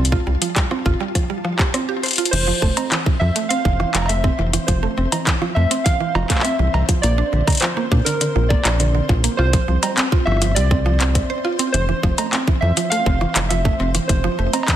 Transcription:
Already playing: C2 C4 F4 A5
0.05 closed hi-hat
0.12 F4, kick, cross-stick
0.27 C2 G3
0.42 F3, closed hi-hat
0.56 G3, kick, clap, closed hi-hat
0.71 C4, cross-stick
0.86 G1 F4, kick
1.00 G3
1.15 F3, kick, cross-stick, closed hi-hat
1.30 G3
1.45 F3
1.59 G4, kick, clap
1.74 C4, cross-stick, closed hi-hat
1.89 G4
2.03 C5, closed hi-hat
2.06 closed hi-hat
2.08 closed hi-hat
2.11 closed hi-hat
2.13 closed hi-hat
2.16 F4, closed hi-hat
2.18 closed hi-hat
2.25 closed hi-hat
2.31 F1 E3 C4 C5, closed hi-hat, crash
2.48 F3
2.62 F1 A3, kick
2.77 C4, closed hi-hat, cowbell
2.92 E3, cross-stick, clap, closed hi-hat
3.06 E3, kick
3.20 F2 F3 E5
3.36 A3, closed hi-hat
3.49 C4 F5, closed hi-hat
3.65 F1 E3, kick
3.80 E3, cross-stick
3.95 F1 F3, clap, closed hi-hat, cowbell
3.98 cowbell
4.02 cowbell
4.06 A3 E5, closed hi-hat, cowbell
4.24 C4, kick
4.39 F1 E3
4.53 E3, cross-stick, closed hi-hat
4.67 F1 F3 C5, kick, closed hi-hat
4.83 A3
4.98 F1 C4
5.12 E3, closed hi-hat, cowbell
5.27 E3, kick, clap, closed hi-hat
5.42 F3, cross-stick
5.55 F2 A3 E5
5.71 C4, closed hi-hat
5.84 E3 F5, kick, closed hi-hat
6.00 E3
6.15 F1 F3, cross-stick, cowbell
6.19 cross-stick
6.23 cross-stick
6.26 A3, kick, cross-stick, clap, closed hi-hat
6.35 clap
6.40 E5, clap
6.45 C4, closed hi-hat
6.59 C2 E3
6.74 C2 E3, cowbell
6.89 F3, kick, closed hi-hat
7.02 A#1 A#3 D5, cross-stick, closed hi-hat
7.18 D4
7.33 A#1 D3
7.47 D3, kick, closed hi-hat, cowbell
7.50 closed hi-hat
7.52 closed hi-hat
7.55 closed hi-hat
7.57 closed hi-hat
7.60 F3 C5, clap, closed hi-hat
7.62 closed hi-hat
7.77 A#3, cross-stick
7.92 A#2 D4, kick
8.05 D3 A#4, closed hi-hat
8.21 D3, closed hi-hat
8.36 A#1 F3
8.49 A#3 D5, kick
8.65 A#1 D4, cross-stick, clap, closed hi-hat, cowbell
8.80 D3, closed hi-hat
8.95 D3
9.09 A#1 F3, kick
9.24 A#3, closed hi-hat
9.37 C2 F4 C5, cross-stick
9.53 F3, kick, closed hi-hat
9.68 C2 F3
9.83 G3, closed hi-hat, cowbell
9.98 C4, clap, closed hi-hat
10.12 F4, kick
10.25 G1 F3 E5, cross-stick
10.32 cross-stick
10.37 cross-stick
10.42 F3, cross-stick, closed hi-hat
10.47 cross-stick
10.51 D5, cross-stick
10.56 C2 G3, closed hi-hat
10.71 C4, kick
10.86 F3
11.00 C4, cross-stick, clap, closed hi-hat
11.15 C4, kick, closed hi-hat
11.30 C5
11.45 F4
11.59 C4, closed hi-hat
11.72 F1 E3 C5, closed hi-hat
11.89 E3
12.03 F1 F3, kick
12.18 A3, closed hi-hat, cowbell
12.33 C4, cross-stick, clap, closed hi-hat
12.48 E3, kick
12.61 F2 E3 E5
12.77 F3, closed hi-hat
12.90 A3 F5, closed hi-hat
13.06 F1 C4, kick
13.21 E3, cross-stick
13.36 F1 E3, clap, closed hi-hat, cowbell, shaker
13.49 F3 E5, closed hi-hat
13.65 A3, kick
13.80 F1 C4
13.95 E3, cross-stick, closed hi-hat
14.08 F1 E3 C5, kick, closed hi-hat
14.24 F3
14.39 F1 A3
14.53 C4, closed hi-hat, cowbell
14.63 cowbell
14.68 E3, kick, clap, closed hi-hat

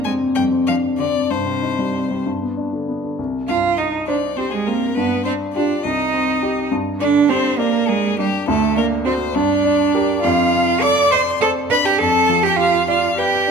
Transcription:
Already playing: F2 C3 C4 D4
0.04 G#3 C4 G#5
0.20 C3
0.35 F2 G3 G5
0.51 C4
0.67 F3 D4 F5
0.83 C3
0.98 D3 C4 D5
1.15 C3
1.31 G2 C3 C5
1.46 C4
1.62 D#4
1.79 G3
1.95 C4
2.11 G3
2.26 G2
2.42 B3
2.57 D4
2.73 D3
2.88 B3
3.04 D3
3.19 C2
3.48 G2 F4 F5
3.77 D#4 D#5
4.07 D4 C5 D5
4.36 C4 G4 C5
4.51 G#3 G#4
4.66 A#3 C4 A#4
4.95 G2 B3 B4
5.24 C4 D4 C5
5.54 D4 F4 G4 D5
5.83 C2 D#4 D#5
6.14 C4
6.42 D#4 G4
6.71 G2
7.00 D3 D4 D5
7.29 C4 G4 C5
7.58 A#3 A#4 D5
7.87 G#3 G#4 A#4
8.17 G3 D4 G4
8.47 D2 A3 A4
8.75 A#3 D4 A#4
9.05 C4 F#4 C5
9.33 G2 D4 D5
9.65 D4
9.95 G4 A#4
10.22 F2 F4 F5
10.53 C3
10.81 A4 D5 D6
11.12 C5 D5 C6
11.41 A4 C5 A5
11.70 D4 B4 B5
11.85 G4 G5
11.98 F2 A4 A5
12.29 F3
12.43 G4 G5
12.57 F4 G4 F5
12.87 F4 D5 F5
13.16 G4 B4 G5
13.47 D4

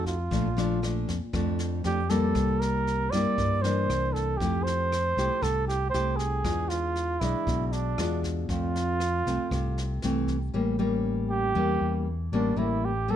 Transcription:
Already playing: F2 A3 D#4 F#4
0.06 F4, kick, snare
0.31 A#1 A#2 F3 A3 D4, kick, snare
0.57 F3 A3 D4, snare
0.82 F3 A3 D4, cross-stick, snare
1.08 F2, kick, snare
1.33 F2 F3 A3 D4, kick, cross-stick, snare
1.59 snare
1.84 F2 F3 A3 D4 G4, snare
2.09 G3 A#3 E4 A4, kick, snare
2.35 C2 C3, kick, cross-stick, snare
2.60 A#4, snare
2.87 snare
3.11 G2 G3 D5, kick, cross-stick, snare
3.15 A#3 E4
3.38 G2, kick, snare
3.62 E3 A#3 D4 C5, snare
3.88 C2, cross-stick, snare
4.13 A4, kick, snare
4.37 F2 F3 G4, kick, snare
4.41 A3 E4 G4
4.63 C5, snare
4.92 cross-stick, snare
5.17 C2 A3 E4 G4, kick, snare
5.42 C2 C3 A4, kick, cross-stick, snare
5.68 G4, snare
5.90 C5
5.94 C2 A3 E4 G4, snare
6.17 G#4, kick, snare
6.44 E2 E3 G#3 D4 F4, kick, cross-stick, snare
6.69 F4, snare
6.96 snare
7.20 B1 G#3 D4 E4, kick, cross-stick, snare
7.47 B1 B2, kick, snare
7.67 E4
7.72 D4, snare
7.98 E2 G#3 D4 F4, cross-stick, snare
8.23 kick, snare
8.49 F2 A3 C4 F4, kick, snare
8.76 snare
9.00 cross-stick, snare
9.26 C2 A3 C4, kick, snare
9.51 C2 C3, kick, cross-stick, snare
9.78 snare
10.02 C2 E3 A3 C4, snare
10.28 kick, snare
10.54 A1 A2 G3 A#3 C#4
10.79 G3 A#3 C#4
11.30 G4
11.55 E2 E3 G3 A#3 C#4
11.81 E2
12.32 A1 G3 A#3 C#4 D4
12.56 A1 A2 G3 A#3 C#4 E4
12.85 G4
13.08 G3 A#3 C#4 A4

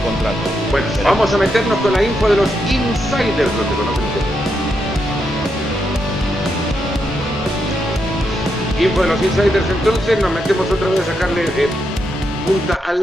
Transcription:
Already playing: A1 A2 E3 A3 C#4 E4 E5
0.16 A1 E5, kick
0.21 A2 E3 A3 C#4 E4
0.42 A2 E3 A3 C#4 E4 E5, snare, crash
0.46 A1 E4
0.67 A2 E3 A3 C#4 D5, kick
0.71 D4 E4
0.95 C2 C3 E3 G3 C4 E4, kick, crash
1.20 C2 C3 E3 G3 C4 E4
1.43 C2 C3 E3 G3 C4 E4 E5, snare, crash
1.66 C3 B5
1.71 C3 E3 G3 C4 E4 B4
1.93 A1 A2 E3 A3 C#4 E4 A5, kick, crash
1.97 A4
2.20 A1 A2 E3 A3 C#4 E4, kick
2.29 G5
2.33 G4
2.45 A1 A2 E3 A3 C#4 E4, snare, crash
2.70 A1 A2 E3 A3 C#4 E4, kick
2.93 A1 A2 E3 A3 C#4 E4 F#4 F#5, kick, crash
3.20 A1 A2 E3 A3 C#4 E4 E5
3.44 C#2 A2 E3 A3 C#4 E4 E5, snare, crash
3.49 E4
3.68 D2 D3 F#3 A3 D4 B5
3.73 B4
3.94 D2 D3 F#3 A3 D4 A5, kick, crash
3.98 A4
4.20 D2 D3 F#3 A3 D4, kick
4.33 G4 G5
4.45 D2 D3 F#3 A3 D4, snare, crash
4.70 D3 F#3 A3 D4, kick
4.94 D2 D3 F#3 A3 D4 F#4 F#5, kick, crash
5.19 D2 D3 F#3 A3 D4 E4 E5
5.45 D2 D3 F#3 A3 C#4 D4 C#5, snare, crash
5.71 G1 G2 D3 G3 B3 D4 B4
5.94 G1 G2 D3 G3 B3 D4 D5, kick, crash
6.20 G1 G2 D3 G3 B3 D4, kick
6.33 D4 D5
6.45 E2 G2 D3 G3 B3 D4, snare, crash
6.71 D2 D3 F#3 A3 C#4 D4 C#5, kick
6.95 D2 D3 F#3 A3 C#4 D4 C#5, kick, crash
7.20 D2 D3 F#3 A3 B3 D4 B4
7.46 G#1 D3 F#3 A3 D4 D5, snare, crash
7.71 A1 A2 E3 A3 C#4 E4 C#5
7.96 A1 A2 E3 A3 C#4 E4 E5, kick, crash
8.21 A1 A2 E3 A3 C#4 E4 A4, kick
8.25 A3
8.46 B1 A2 E3 A3 C#4 E4, snare, crash
8.71 A2 E3 A3 C#4 E4, kick
8.96 C2 C3 E3 G3 C4 E4, kick, snare
9.21 C2 C3 E3 G3 C4 E4, snare
9.33 mid tom
9.45 E1 E2 B2 E3 F#3 B3 E4, mid tom
9.70 B1 E2 B2 E3 F#3 B3 E4, floor tom
9.83 snare
9.95 A1 A2 E3 A3 C#4 E4 E5, kick, ride
10.20 A1 A2 E3 A3 C#4 E4, kick, ride
10.45 A1 A2 E3 A3 C#4 E4 A4, snare, ride
10.71 A1 A2 E3 A3 C#4 E4, kick, ride
10.95 A1 A2 E3 A3 B3 C#4 E4, ride
11.00 B4
11.21 G2 A2 E3 A3 C#4 E4, kick, ride
11.33 F#4
11.45 A1 A2 E3 A3 C#4 E4, snare, ride
11.70 D2 D3 F#3 A3 D4, ride
11.96 D2 D3 F#3 A3 D4, kick, ride
12.21 D2 D3 F#3 A3 D4, kick, ride
12.46 D2 D3 F#3 A3 D4, snare, ride
12.72 D2 D3 F#3 A3, kick, ride

